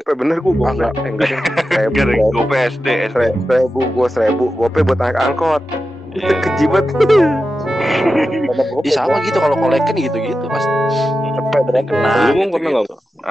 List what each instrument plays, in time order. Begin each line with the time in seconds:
0.39 harp C#3 A3
0.43 harp F#4 C#5
0.50 cello section C#2
0.97 viola section C#4, violin section F#4 A4
1.46 viola section C#4, violin section F#4 A4
1.75 harp C#3
1.79 harp B3
1.84 harp F4
1.88 harp D5
1.92 cello section C#2
2.40 viola section D4, violin section F4 B4
2.87 viola section D4, violin section F4 B4
3.17 harp F#2
3.21 harp A3
3.26 harp F#4
3.30 harp C#5
3.35 cello section F#2
3.81 viola section C#4, violin section F#4 A4
4.29 viola section C#4, violin section F#4 A4
4.59 harp F#2
4.63 harp B3
4.68 harp F4
4.72 harp C#5
4.77 cello section F#2
5.24 viola section C#4, violin section F4 B4
5.72 viola section C#4, violin section F4 B4
6.22 harp F#2, bassoon F#3, oboe F#4
6.46 harp C#3, bassoon A3
6.70 harp A3, bassoon C#4, flute C#5
6.94 bassoon B3, harp F#4
7.18 bassoon A3, harp C#5, flute C#5
7.42 bassoon G#3, harp F#4
7.65 harp A2, bassoon F#3, oboe A4
7.90 harp F#3
8.13 harp A3, flute C#5
8.37 harp F#4
8.61 harp C#5, flute C#5
8.84 harp F#4
9.07 harp A2, bassoon A3, oboe A4
9.31 harp E3, bassoon C#4
9.55 harp A3, bassoon E4, flute C#5
9.79 bassoon D4, harp E4
10.02 bassoon C#4, harp C#5, flute C#5
10.25 bassoon B3, harp E4
10.49 harp C#3, bassoon A3, oboe C#5
10.73 harp C#4
10.97 harp A3, flute E5
11.20 harp E4
11.45 harp C#5, flute E5
11.68 harp E4
11.91 harp G#2, bassoon G#3, oboe G#4
12.15 harp G#3, bassoon B3